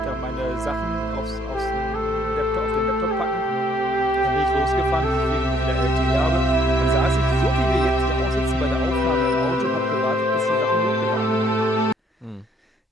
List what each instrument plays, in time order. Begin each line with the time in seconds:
Already playing: sub bass A1, string section A2 A3 G4 C5, flugelhorn E4
0.41 flugelhorn E4
1.54 flugelhorn G4
1.95 flugelhorn A4
3.11 flugelhorn G4
3.44 sub bass C2, synth texture E5
3.48 string section C3
3.54 string section C4
4.07 string section E5
5.04 flugelhorn A4
5.78 flugelhorn G4
6.14 flugelhorn F4
6.53 flugelhorn E4
7.32 flugelhorn G4
8.89 flugelhorn B4
9.62 string section A2, flugelhorn C5, synth texture A5
9.86 string section A3
10.33 string section A4
11.16 flugelhorn A4